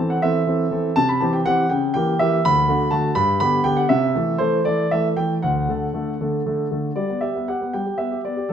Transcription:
Already playing: E3
0.00 C4 A4
0.10 F#5
0.22 E3 C4 A4 E5
0.47 E3 C4 A4
0.71 E3 C4 A4
0.96 C3 A5
1.09 B5
1.21 E3 C4 G4 A5
1.33 G5
1.46 E3 C4 G4 F#5
1.70 C#3 G5
1.94 E3 A#3 G4 G5
2.19 E3 A#3 G4 E5
2.45 D2 B5
2.68 D3 A3 F#4
2.91 D3 A3 F#4 A5
3.15 G2 B5
3.40 D3 B3 G4 B5
3.64 D3 B3 G4 G5
3.77 F#5
3.89 C3 E5
4.15 E3 A3 A4
4.38 E3 A3 A4 C5
4.65 E3 A3 A4 D5
4.91 E3 A3 A4 E5
5.17 E3 A3 A4 G5
5.42 D2 F#5
5.69 D3 A3 A4
5.94 D3 A3 A4
6.21 D3 A3 A4
6.46 D3 A3 A4
6.71 D3 A3 A4
6.96 G3 D5
7.09 B3
7.21 G4 E5
7.36 B3
7.48 G4 F#5
7.61 B3
7.73 G3 G5
7.86 G4
7.98 B3 E5
8.11 G4
8.25 B3 D5
8.37 G4
8.49 F#3 A4

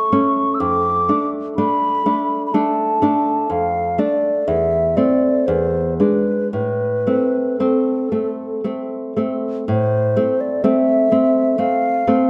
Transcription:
Already playing: C#6
0.12 A3 C#4
0.54 E6
0.60 F2 D6
1.09 A3 D4
1.56 A3 D4 B5
2.06 A3 D4
2.46 B5
2.54 A3 D4 A5
3.02 A3 D4
3.50 F2 F5
3.98 A3 D4 D5
4.47 E2 E5
4.96 A3 C4 D5
5.46 E2 C5
5.99 G#3 D4 B4
6.53 A2 B4
7.07 A3 C4
7.59 A3 C4 A4
8.12 A3 C4
8.64 A3 C4
9.17 A3 C4
9.68 A2 C5
10.16 A3 C4
10.40 D5
10.63 A3 C4 E5
11.12 A3 C4
11.58 A3 C4 F5
12.07 A3 C4

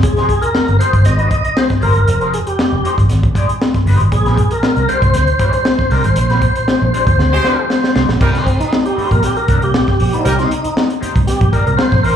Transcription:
0.03 F1 G#4, muted clean electric guitar stroke, kick, closed hi-hat
0.17 G#3 D#4 G4 C5, snare, closed hi-hat
0.29 muted clean electric guitar stroke, kick, closed hi-hat
0.42 A#4, muted clean electric guitar stroke, closed hi-hat
0.54 muted clean electric guitar stroke, snare
0.68 G1, muted clean electric guitar stroke, closed hi-hat
0.79 G#3 D#4 G4 C5, closed hi-hat
0.93 G1, muted clean electric guitar stroke, kick, closed hi-hat
1.05 G#1 D#5, muted clean electric guitar stroke, snare, closed hi-hat
1.18 G#3 D#4 G4 C5, closed hi-hat
1.30 muted clean electric guitar stroke, kick, closed hi-hat
1.44 muted clean electric guitar stroke, closed hi-hat
1.57 C5, snare
1.70 muted clean electric guitar stroke, kick, snare, closed hi-hat
1.80 G1 G#3 D#4 G4 A#4 C5, open hi-hat
1.95 G1, muted clean electric guitar stroke, closed hi-hat
2.07 F1, muted clean electric guitar stroke, closed hi-hat
2.20 G#3 D#4 G4 C5, closed hi-hat
2.32 G#4, muted clean electric guitar stroke, closed hi-hat
2.47 G4, muted clean electric guitar stroke, closed hi-hat
2.59 muted clean electric guitar stroke, snare
2.72 F1, muted clean electric guitar stroke
2.84 G#3 D#4 G4 C5, closed hi-hat
2.97 G#1, muted clean electric guitar stroke, kick, closed hi-hat
3.09 G#1, muted clean electric guitar stroke, snare, closed hi-hat
3.23 muted clean electric guitar stroke, kick, closed hi-hat
3.35 G#3 D#4 G4 D5, kick, closed hi-hat
3.48 muted clean electric guitar stroke, closed hi-hat
3.62 snare
3.74 muted clean electric guitar stroke, kick, snare, closed hi-hat
3.86 G1 G#3 D#4 G4 C5, open hi-hat
4.00 G#1, muted clean electric guitar stroke, closed hi-hat
4.12 A#1 G#4, muted clean electric guitar stroke, kick, closed hi-hat
4.25 G#3 D4 G4 C5, snare, closed hi-hat
4.37 muted clean electric guitar stroke, kick, closed hi-hat
4.51 A#4, muted clean electric guitar stroke, closed hi-hat
4.63 muted clean electric guitar stroke, snare
4.76 C2, muted clean electric guitar stroke, closed hi-hat
4.88 G#3 D4 G4 C5, closed hi-hat
5.02 C2, muted clean electric guitar stroke, kick, closed hi-hat
5.14 D2, muted clean electric guitar stroke, snare, closed hi-hat
5.27 muted clean electric guitar stroke, closed hi-hat
5.39 G#3 D4 G4 D5, kick, closed hi-hat
5.53 C5, muted clean electric guitar stroke, closed hi-hat
5.65 snare
5.78 muted clean electric guitar stroke, kick, snare
5.90 C2 G#3 D4 G4 A#4 C5, open hi-hat
6.04 G#1 C5, muted clean electric guitar stroke, closed hi-hat
6.16 A#1, muted clean electric guitar stroke, closed hi-hat
6.30 G#3 D4 G4 C5, snare, closed hi-hat
6.42 muted clean electric guitar stroke, kick, closed hi-hat
6.55 muted clean electric guitar stroke, closed hi-hat
6.68 muted clean electric guitar stroke, snare
6.82 A#1, muted clean electric guitar stroke
6.93 G#3 D4 G4 C5, closed hi-hat
7.06 D2, muted clean electric guitar stroke, kick, closed hi-hat
7.17 D2, muted clean electric guitar stroke, snare
7.32 G#3 G4 C5, muted clean electric guitar stroke
7.43 G#3 D4 G4 D5, snare
7.57 muted clean electric guitar stroke
7.70 snare
7.83 muted clean electric guitar stroke, snare
7.93 C2 G#3 D4 G4 C5, snare
8.07 A#1, muted clean electric guitar stroke, snare
8.18 C2 G3 D#4 A#4, muted clean electric guitar stroke, kick, crash
8.32 A#3 D#4 G4 C5, snare, closed hi-hat
8.45 C4, muted clean electric guitar stroke, kick, closed hi-hat
8.59 D#4, muted clean electric guitar stroke, muted fingered electric bass stroke, closed hi-hat
8.70 muted clean electric guitar stroke, snare
8.84 G4, muted clean electric guitar stroke, closed hi-hat
8.95 A#3 D#4 G4 C5, muted fingered electric bass stroke, open hi-hat
9.11 A#1 A#4, muted clean electric guitar stroke, kick, closed hi-hat
9.23 G4, muted clean electric guitar stroke, snare, closed hi-hat
9.36 A#4, muted clean electric guitar stroke, closed hi-hat
9.48 C2 A#3 D#4 G4 D5, kick, closed hi-hat
9.62 G4, muted clean electric guitar stroke, closed hi-hat
9.74 A#1, muted clean electric guitar stroke, snare
9.88 G4, muted clean electric guitar stroke, kick, snare
10.00 A#1, open hi-hat
10.13 A#3 D#4 G4 C5, closed hi-hat
10.25 C2 G3 D#4 G4 A#4, muted clean electric guitar stroke, closed hi-hat
10.38 A#3 D#4 G4 C5, snare, closed hi-hat
10.51 muted clean electric guitar stroke, closed hi-hat
10.64 muted clean electric guitar stroke, muted fingered electric bass stroke, closed hi-hat
10.76 muted clean electric guitar stroke, snare
10.89 muted clean electric guitar stroke, closed hi-hat
11.00 A#3 D#4 G4 C5, muted fingered electric bass stroke, closed hi-hat
11.15 C2, muted clean electric guitar stroke, kick, closed hi-hat
11.27 G4, muted clean electric guitar stroke, muted fingered electric bass stroke, snare, closed hi-hat
11.41 A#1, muted clean electric guitar stroke, kick, closed hi-hat
11.53 A#3 D#4 G4 A#4 D5, kick, closed hi-hat
11.66 C2 A#4, muted clean electric guitar stroke, closed hi-hat
11.77 C5, snare
11.92 A#1, muted clean electric guitar stroke, kick, snare
12.03 A1 A#3 D#4 G4 A#4 C5, open hi-hat

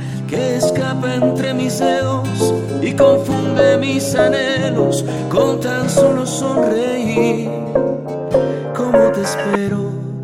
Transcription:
0.33 F2
0.62 A3 C4 F4 A4 D#5
0.92 C3
1.21 A3 C4 F4 A4 D#5
1.51 F2
1.81 A3 C4 F4 A4 F5
2.11 C3
2.40 A3 C4 F4 A4
2.70 C#3
3.00 C#4 D#4 F4 G#4 C#5
3.29 G#2
3.59 C#4 D#4 F4 G#4 C#5
3.89 C#3
4.18 C#4 D#4 F4 G#4 D#5
4.48 G#2
4.78 C#4 D#4 F4 G#4
5.08 D#2
5.37 A#3 D#4 F4 A#4 C#5
5.67 A#2
5.97 A#3 D#4 F4 A#4 C#5
6.27 D#2
6.56 A#3 D#4 F4 A#4 D#5
6.86 A#2
7.16 A#3 D#4 F4 A#4
7.46 A#2
7.75 C4 C#4 F4 A#4 C5
8.05 F2
8.34 C4 C#4 F4 A#4 C5
8.64 A#2
8.94 C4 C#4 F4 A#4 C#5
9.24 F2

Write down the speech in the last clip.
que escapa entre mis dedos y confunde mis anhelos con tan solo sonreír. ¿Cómo te espero